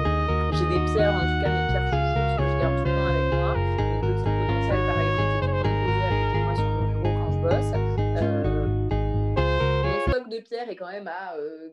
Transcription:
0.00 0.49 D#5 medium
0.05 0.25 D#2 medium
0.05 0.29 D#4 medium
0.05 0.28 G#4 medium
0.28 0.48 D#2 medium
0.28 0.52 F#4 medium
0.28 0.52 A#4 medium
0.52 0.72 D#2 medium
0.52 0.75 D#4 medium
0.52 0.75 G#4 medium
0.52 1.00 D#5 loud
0.75 0.95 D#2 medium
0.75 0.98 D#4 medium
0.75 0.97 F#4 medium
0.98 1.18 D#2 medium
0.98 1.43 D#4 medium
0.98 1.43 F#4 medium
0.98 1.44 F#5 loud
1.22 1.41 D#2 medium
1.45 1.65 D#2 medium
1.45 1.90 F#4 medium
1.45 1.89 A#4 medium
1.45 1.94 F#5 medium
1.69 1.88 C2 medium
1.92 2.11 C#2 medium
1.92 2.16 F4 medium
1.92 2.16 G#4 loud
1.92 2.40 F5 loud
2.15 2.35 C#2 medium
2.15 2.39 F#4 medium
2.15 2.38 A#4 medium
2.38 2.58 C#2 medium
2.38 2.61 F4 medium
2.38 2.62 G#4 medium
2.38 2.85 C#5 medium
2.62 2.81 C2 medium
2.62 2.85 C#4 medium
2.62 2.84 F4 medium
2.85 3.05 C#2 loud
2.85 3.30 C#4 medium
2.85 3.29 F4 medium
2.85 3.57 C5 loud
3.09 3.28 C#2 medium
3.32 3.51 C#2 medium
3.32 3.76 F4 medium
3.32 3.76 G#4 medium
3.55 3.75 F#1 medium
3.55 4.02 A#4 medium
3.78 3.98 G#1 loud
3.78 4.02 D#4 medium
3.78 4.02 G#4 medium
4.02 4.21 G#1 medium
4.02 4.26 F#4 medium
4.02 4.25 A#4 medium
4.25 4.45 G#1 loud
4.25 4.48 D#4 medium
4.25 4.49 G#4 medium
4.25 4.73 A#4 medium
4.48 4.68 G#1 medium
4.48 4.72 C#4 medium
4.48 4.71 F4 medium
4.71 4.91 G#1 loud
4.71 5.16 D#4 medium
4.71 5.16 F#4 medium
4.71 5.41 C#5 loud
4.96 5.15 G#1 medium
5.18 5.37 G#1 medium
5.18 5.63 D#4 medium
5.18 5.62 G#4 medium
5.42 5.61 F#1 medium
5.42 5.48 C5 medium
5.47 5.54 C#5 medium
5.53 5.64 C5 medium
5.64 5.84 G#1 loud
5.64 5.88 D#4 medium
5.64 5.87 G#4 loud
5.64 7.00 A#4 medium
5.88 6.07 G#1 loud
5.88 6.11 F#4 medium
5.88 6.10 A#4 medium
6.10 6.30 G#1 medium
6.10 6.35 D#4 medium
6.10 6.33 G#4 medium
6.34 6.53 G#1 medium
6.34 6.58 F4 medium
6.34 6.58 G#4 medium
6.57 6.77 G#1 medium
6.57 7.02 D#4 medium
6.57 7.02 A#4 medium
6.80 7.00 G#1 loud
7.04 7.23 G#1 medium
7.04 7.49 D#4 medium
7.04 7.48 G#4 medium
7.28 7.47 F#1 medium
7.51 7.70 G#1 loud
7.51 7.75 D#4 medium
7.51 7.74 G#4 loud
7.74 7.93 G#1 medium
7.74 7.98 F#4 medium
7.74 7.97 A#4 medium
7.97 8.16 G#1 loud
7.97 8.21 D#4 medium
7.97 8.21 G#4 medium
8.21 8.40 G#2 medium
8.21 8.45 C#4 medium
8.21 8.44 F4 medium
8.44 8.63 G#1 medium
8.44 8.88 D#4 medium
8.44 8.88 F#4 medium
8.67 8.86 G#1 medium
8.91 9.10 G#1 loud
8.91 9.35 D#4 medium
8.91 9.34 G#4 medium
9.14 9.33 G#1 medium
9.37 9.56 C#2 loud
9.37 9.61 F4 medium
9.37 9.60 G#4 loud
9.37 9.85 C5 loud
9.60 9.89 C#2 loud
9.60 9.84 F#4 medium
9.60 9.83 A#4 medium
9.84 10.06 F4 medium
9.84 10.07 G#4 medium
9.84 10.07 C#5 loud
10.07 10.12 C#2 medium
10.07 10.12 C#4 medium
10.07 10.12 F4 medium
10.07 10.12 C#5 loud

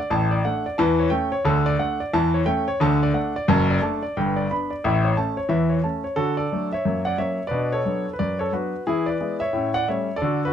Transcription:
0.00 0.12 D5 medium
0.10 0.39 A1 medium
0.10 0.40 A2 medium
0.10 0.32 A5 medium
0.31 0.46 D5 medium
0.45 0.64 A3 medium
0.45 0.63 D4 soft
0.45 0.66 F#5 medium
0.66 0.79 D5 medium
0.78 1.07 E2 loud
0.78 1.07 E3 loud
0.78 1.00 A5 medium
0.99 1.13 C#5 medium
1.10 1.30 A3 medium
1.10 1.29 C#4 medium
1.10 1.32 G5 medium
1.32 1.45 C#5 medium
1.45 1.74 D2 medium
1.45 1.74 D3 loud
1.45 1.67 A5 medium
1.66 1.80 D5 medium
1.78 1.97 A3 medium
1.78 1.98 D4 medium
1.78 2.01 F#5 medium
2.00 2.13 D5 medium
2.13 2.42 E2 loud
2.13 2.42 E3 loud
2.13 2.35 A5 medium
2.34 2.48 C#5 medium
2.46 2.65 A3 medium
2.46 2.65 C#4 medium
2.46 2.68 G5 medium
2.68 2.81 C#5 medium
2.80 3.09 D2 medium
2.80 3.09 D3 loud
2.80 3.02 A5 medium
3.03 3.16 D5 medium
3.13 3.32 A3 medium
3.13 3.32 D4 medium
3.13 3.35 F#5 medium
3.36 3.49 D5 medium
3.48 3.77 F#1 loud
3.48 3.77 F#2 loud
3.48 3.70 A5 medium
3.70 3.84 D5 medium
3.82 4.01 A3 medium
3.82 4.01 D4 medium
3.82 4.03 A5 medium
4.03 4.15 D5 medium
4.17 4.45 G1 medium
4.17 4.45 G2 medium
4.17 4.37 G5 medium
4.36 4.50 D5 medium
4.51 4.69 B3 soft
4.51 4.69 D4 soft
4.51 4.71 B5 medium
4.70 4.83 D5 medium
4.84 5.12 A1 medium
4.84 5.12 A2 medium
4.84 5.05 E5 medium
5.04 5.18 C#5 medium
5.17 5.35 A3 soft
5.17 5.36 C#4 soft
5.17 5.38 A5 medium
5.37 5.51 C#5 medium
5.49 5.78 E2 medium
5.49 5.78 E3 medium
5.49 5.71 E5 medium
5.69 5.84 C#5 medium
5.84 6.03 A3 soft
5.84 6.03 C#4 soft
5.84 6.05 A5 medium
6.04 6.17 C#5 medium
6.16 6.46 D3 medium
6.16 6.36 F#4 medium
6.16 6.34 A4 medium
6.37 6.70 A4 medium
6.37 6.66 D5 medium
6.52 6.70 F#3 soft
6.52 6.71 A3 soft
6.52 6.71 D4 soft
6.73 7.04 C#5 medium
6.73 7.01 E5 medium
6.85 7.14 F#2 medium
6.85 7.05 A#3 soft
7.05 7.18 D5 medium
7.05 7.16 F#5 medium
7.18 7.37 F#3 soft
7.18 7.37 A#3 soft
7.18 7.38 C#4 soft
7.18 7.44 C#5 medium
7.18 7.42 E5 medium
7.47 7.80 B2 medium
7.47 7.72 B4 medium
7.47 7.70 D5 medium
7.53 7.72 D4 soft
7.72 8.11 A4 medium
7.72 8.07 C#5 medium
7.85 8.04 F#3 soft
7.85 8.04 B3 soft
7.85 8.04 D4 soft
8.13 8.19 B4 medium
8.19 8.48 F#2 medium
8.19 8.40 B4 medium
8.19 8.37 D5 medium
8.39 8.53 A4 medium
8.39 8.51 C#5 medium
8.52 8.71 F#3 soft
8.52 8.71 B3 soft
8.52 8.72 D4 soft
8.52 8.85 F#4 medium
8.52 8.82 B4 medium
8.87 9.16 E3 medium
8.87 9.07 E4 medium
8.87 9.05 G#4 medium
9.06 9.40 B4 medium
9.06 9.36 D5 medium
9.21 9.39 G#3 soft
9.21 9.39 B3 soft
9.21 9.40 E4 soft
9.40 9.73 C#5 medium
9.40 9.69 E5 medium
9.53 9.82 A2 medium
9.53 9.74 C#4 soft
9.74 9.88 D5 medium
9.74 9.86 F#5 medium
9.88 10.07 G3 soft
9.88 10.07 A3 soft
9.88 10.07 C#4 soft
9.88 10.15 C#5 medium
9.88 10.11 E5 medium
10.16 10.42 A4 medium
10.16 10.39 D5 medium
10.22 10.51 D3 medium
10.22 10.42 F#4 medium
10.45 10.52 F#4 medium
10.45 10.52 B4 medium

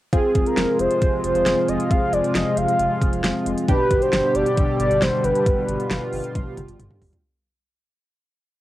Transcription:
0.13 0.21 F1 loud
0.13 3.65 C3 medium
0.13 3.65 F3 medium
0.13 3.65 G#3 medium
0.13 3.64 C4 medium
0.13 3.64 F4 medium
0.13 3.65 F4 medium
0.13 3.64 G#4 medium
0.13 0.44 G#4 medium
0.13 kick loud
0.13 closed hi-hat medium
0.35 0.43 F1 loud
0.35 kick medium
0.35 closed hi-hat medium
0.46 0.77 A#4 medium
0.46 closed hi-hat soft
0.57 0.65 F1 loud
0.57 snare loud
0.57 closed hi-hat medium
0.79 0.88 F1 loud
0.79 1.21 C5 loud
0.79 closed hi-hat medium
0.91 closed hi-hat medium
1.02 1.10 F1 loud
1.02 kick medium
1.02 closed hi-hat medium
1.24 1.32 F1 loud
1.24 1.70 C5 loud
1.24 closed hi-hat medium
1.35 1.43 F1 loud
1.35 closed hi-hat soft
1.46 1.54 F1 loud
1.46 snare loud
1.46 closed hi-hat medium
1.68 1.77 F1 medium
1.68 1.92 D#5 loud
1.68 closed hi-hat medium
1.80 closed hi-hat medium
1.91 1.99 F1 loud
1.91 2.15 F5 loud
1.91 kick loud
1.91 closed hi-hat medium
2.13 2.21 F1 loud
2.13 2.37 D5 loud
2.13 closed hi-hat medium
2.24 closed hi-hat soft
2.35 2.43 F1 loud
2.35 2.59 D#5 loud
2.35 snare loud
2.35 closed hi-hat medium
2.57 2.65 F1 loud
2.57 3.46 F5 loud
2.57 closed hi-hat medium
2.68 closed hi-hat medium
2.79 2.87 F1 loud
2.79 closed hi-hat medium
3.02 3.10 F1 loud
3.02 kick medium
3.02 closed hi-hat medium
3.13 3.21 F1 medium
3.13 closed hi-hat soft
3.24 3.32 F1 loud
3.24 snare loud
3.24 closed hi-hat medium
3.46 3.54 F1 loud
3.46 closed hi-hat medium
3.58 closed hi-hat medium
3.68 3.76 G1 loud
3.68 7.20 B2 medium
3.68 7.20 D3 medium
3.68 7.20 G3 medium
3.68 7.20 D4 medium
3.68 5.44 G4 medium
3.68 7.20 G4 medium
3.68 4.03 B4 loud
3.68 kick loud
3.68 closed hi-hat medium
3.91 3.99 G1 loud
3.91 kick medium
3.91 closed hi-hat medium
4.02 4.37 C5 loud
4.02 closed hi-hat soft
4.13 4.21 G1 loud
4.13 snare loud
4.13 closed hi-hat medium
4.35 4.43 G1 loud
4.35 4.79 D5 loud
4.35 closed hi-hat medium
4.46 closed hi-hat medium
4.57 4.65 G1 loud
4.57 kick medium
4.57 closed hi-hat medium
4.80 4.88 G1 loud
4.80 5.04 D5 loud
4.80 closed hi-hat medium
4.91 4.99 G1 loud
4.91 closed hi-hat soft
5.02 5.10 G1 loud
5.02 5.26 C5 loud
5.02 snare loud
5.02 closed hi-hat medium
5.24 5.32 G1 loud
5.24 6.80 B4 loud
5.24 closed hi-hat medium
5.35 closed hi-hat medium
5.46 5.54 G1 loud
5.46 7.22 F4 medium
5.46 kick loud
5.46 closed hi-hat medium
5.68 5.76 G1 loud
5.68 closed hi-hat medium
5.80 closed hi-hat soft
5.90 5.99 G1 loud
5.90 snare loud
5.90 closed hi-hat medium
6.13 6.21 G1 loud
6.13 open hi-hat medium
6.24 closed hi-hat medium
6.35 6.43 G1 loud
6.35 kick medium
6.35 closed hi-hat medium
6.35 high tom medium
6.57 6.65 G1 loud
6.57 closed hi-hat medium
6.57 mid tom medium
6.68 6.76 G1 loud
6.68 closed hi-hat soft
6.79 6.88 G1 loud
6.79 closed hi-hat medium
6.79 mid tom medium
6.91 mid tom medium
7.02 7.10 G1 loud
7.02 floor tom loud
7.02 open hi-hat medium
7.13 closed hi-hat medium
7.13 floor tom medium

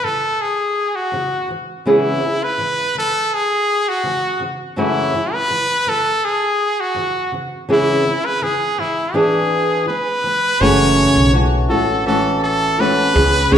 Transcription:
0.03 0.32 F#2 soft
0.03 0.33 C#3 soft
0.03 0.33 E3 soft
0.03 0.43 A4 medium
0.41 0.97 G#4 medium
0.95 1.50 F#4 medium
1.12 1.42 F#2 medium
1.12 1.42 C#3 medium
1.12 1.43 E3 medium
1.48 1.78 C#3 soft
1.48 1.79 E3 soft
1.86 2.20 C#3 medium
1.86 2.23 E3 medium
1.86 2.23 B3 medium
1.86 2.23 C#4 medium
1.86 2.45 E4 medium
1.86 2.23 G#4 medium
2.21 2.51 C#3 soft
2.21 2.52 E3 soft
2.43 2.97 B4 loud
2.58 2.88 C#3 medium
2.58 2.89 E3 medium
2.95 3.24 C#3 soft
2.95 3.25 E3 soft
2.95 3.36 A4 medium
3.34 3.90 G#4 medium
3.89 4.42 F#4 medium
4.04 4.33 C#3 medium
4.04 4.35 E3 medium
4.40 4.70 C#3 soft
4.40 4.71 E3 soft
4.76 5.11 F#2 medium
4.76 5.13 C#3 medium
4.76 5.14 E3 medium
4.76 5.14 A3 medium
4.76 5.14 C#4 medium
4.76 5.35 E4 medium
4.76 5.14 F#4 medium
5.12 5.43 F#2 soft
5.12 5.43 C#3 soft
5.12 5.44 E3 medium
5.33 5.90 B4 loud
5.49 5.79 F#2 medium
5.49 5.80 C#3 medium
5.49 5.80 E3 medium
5.86 6.16 F#2 soft
5.86 6.16 C#3 soft
5.86 6.17 E3 soft
5.86 6.26 A4 medium
6.25 6.82 G#4 medium
6.80 7.34 F#4 medium
6.95 7.25 F#2 soft
6.95 7.25 C#3 medium
6.95 7.26 E3 medium
7.32 7.62 C#3 soft
7.32 7.63 E3 soft
7.69 8.04 C#3 medium
7.69 8.06 E3 medium
7.69 8.06 B3 medium
7.69 8.06 C#4 medium
7.69 8.27 E4 medium
7.69 8.06 G#4 medium
8.05 8.35 C#3 soft
8.05 8.36 E3 medium
8.25 8.45 B4 medium
8.42 8.71 C#3 medium
8.42 8.72 E3 medium
8.42 8.81 G#4 medium
8.78 9.08 C#3 soft
8.78 9.09 E3 soft
8.78 9.16 E4 medium
9.14 9.87 E3 medium
9.14 9.88 B3 medium
9.14 9.88 D4 medium
9.14 9.87 G#4 medium
9.14 9.88 G#4 medium
9.87 10.17 E3 medium
9.87 10.18 B3 medium
9.87 10.63 B4 medium
10.24 10.53 E3 soft
10.24 10.54 B3 medium
10.60 11.06 F#1 loud
10.60 11.33 F#2 medium
10.60 11.34 C#3 medium
10.60 11.32 E3 medium
10.60 11.32 A3 medium
10.60 11.34 C#4 medium
10.60 11.34 F#4 medium
10.60 11.34 C#5 loud
11.16 11.70 B1 medium
11.33 11.70 E3 medium
11.33 11.70 A3 medium
11.33 11.69 C#4 medium
11.33 11.68 F#4 medium
11.69 13.12 A1 medium
11.69 12.04 E3 soft
11.69 12.06 A3 soft
11.69 12.07 C#4 soft
11.69 12.06 F#4 medium
11.69 12.04 A4 medium
12.06 12.78 E3 medium
12.06 12.78 A3 medium
12.06 12.80 C#4 medium
12.06 12.80 F#4 medium
12.06 12.41 A4 medium
12.43 12.82 A4 medium
12.79 13.15 E3 medium
12.79 13.16 A3 medium
12.79 13.14 C#4 medium
12.79 13.14 F#4 medium
12.79 13.55 B4 loud
13.14 13.46 C#2 loud
13.14 13.50 B3 soft
13.14 13.51 C#4 soft
13.14 13.51 G#4 medium
13.51 13.57 C#2 loud
13.51 13.57 C#3 medium
13.51 13.57 E3 medium
13.51 13.57 B3 medium
13.51 13.57 C#4 medium
13.51 13.57 G#4 medium
13.51 13.57 C#5 loud

